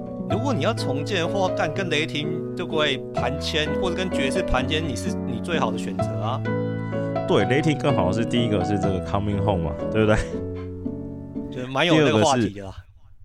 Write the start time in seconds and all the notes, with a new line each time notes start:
Already playing: B2 F#3 A3 B3 C#4 C#5 D5 F#5 C#6
0.07 B3 C#5
0.19 F#3
0.30 A2 E5
0.77 A3 C#4 A4 B4
1.24 A3 C#4 A4 C#5
1.48 D#5
1.74 B2
2.23 A3 B3 F#4
2.71 A3 B3 F#4
3.17 E2 E5
3.66 G#3 B3 D4 B4
4.12 G#3 B3 D4 C#5
4.36 D5
4.58 F#2
5.06 F#3 A3 C#4
5.53 F#3 A3 C#4
5.99 A2 E5
6.45 E3 A3 C#4 B4
6.92 E3 A3 C#4 C#5
7.16 E5
7.40 B2 F#5
7.89 D#3 A3 B3 C#5
8.36 D#3 A3 B3 D#5
8.61 F#5
8.83 E2 E5
9.32 E3 G#3 D4 B4
9.67 D5
9.79 E3 G#3 D4 C#5
10.05 B4
10.32 F#2 A4
10.85 C#3 A3 D4
11.35 C#3 A3 D4